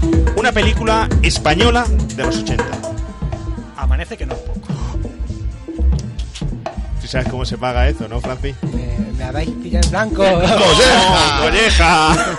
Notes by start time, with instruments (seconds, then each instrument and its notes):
0.02 synth pluck E4, mid tom, shaker
0.13 synth pluck B3, kick, shaker
0.27 analog synth bass A1, cross-stick, shaker
0.37 synth pluck A3, open hi-hat, percussion blips
0.52 analog synth bass E1, shaker
0.62 kick, cross-stick, shaker
0.76 synth pluck E4, mid tom, shaker
0.87 analog synth bass A1, synth pluck B3, open hi-hat
1.01 analog synth bass G1
1.11 synth pluck A3, kick, shaker
1.25 analog synth bass A1, mid tom, shaker
1.36 analog synth bass A2, open hi-hat, percussion blips
1.50 analog synth bass A1, synth pluck E4, open hi-hat, shaker
1.60 synth pluck B3, kick, cross-stick, shaker
1.74 shaker
1.85 analog synth bass C2, synth pluck A3, open hi-hat
1.99 mid tom, shaker
2.10 shaker
2.24 analog synth bass A1, synth pluck E4, cross-stick, open hi-hat, shaker
2.34 synth pluck A3, open hi-hat
2.48 analog synth bass E1, synth pluck C4, mid tom, shaker
2.59 synth pluck C4, cross-stick, shaker
2.73 analog synth bass A2, percussion blips, shaker
2.83 synth pluck E4, open hi-hat
2.97 analog synth bass A1, shaker
3.08 synth pluck A3
3.22 analog synth bass A1, mid tom
3.32 analog synth bass A2, percussion blips
3.46 analog synth bass A1, synth pluck E4
3.57 synth pluck B3
3.82 analog synth bass C2, synth pluck A3
4.20 analog synth bass A1, synth pluck E4
4.31 synth pluck B3, percussion blips
4.45 analog synth bass E1
4.56 synth pluck A3
4.69 mid tom
4.80 analog synth bass A1
4.94 analog synth bass G1, synth pluck E4
5.05 synth pluck B3
5.19 analog synth bass A1
5.29 analog synth bass A2, synth pluck A3
5.43 analog synth bass A1
5.68 synth pluck E4
5.78 analog synth bass C2, synth pluck B3
5.92 mid tom
6.03 synth pluck A3
6.17 analog synth bass A1
6.42 analog synth bass E1, synth pluck E4, mid tom
6.52 synth pluck B3
6.66 percussion blips
6.77 analog synth bass A1, synth pluck A3
6.91 analog synth bass G1
7.15 analog synth bass A1, synth pluck E4, mid tom
7.26 analog synth bass A2, synth pluck B3, percussion blips
7.40 analog synth bass A1
7.50 synth pluck A3
7.75 analog synth bass C2
7.89 synth pluck E4
8.00 synth pluck B3
8.14 analog synth bass A1
8.24 synth pluck A3, percussion blips
8.38 analog synth bass E1
8.63 synth pluck E4, mid tom
8.73 analog synth bass A1, synth pluck B3
8.87 analog synth bass G1
8.98 synth pluck A3
9.12 analog synth bass A1
9.23 analog synth bass A2
9.37 analog synth bass A1, synth pluck E4
9.47 synth pluck B3
9.72 analog synth bass C2, synth pluck A3
9.86 mid tom
10.10 analog synth bass A1, synth pluck E4
10.21 synth pluck B3
10.35 analog synth bass E1, mid tom
10.46 analog synth bass A2, synth pluck A3
10.60 percussion blips
10.70 analog synth bass A1
10.84 analog synth bass A1, synth pluck E4
10.95 synth pluck A3
11.09 analog synth bass A1, mid tom
11.19 analog synth bass A2, percussion blips
11.33 analog synth bass A1, synth pluck E4
11.44 synth pluck B3
11.69 analog synth bass C2, synth pluck A3
12.07 analog synth bass A1, synth pluck E4
12.18 synth pluck B3, percussion blips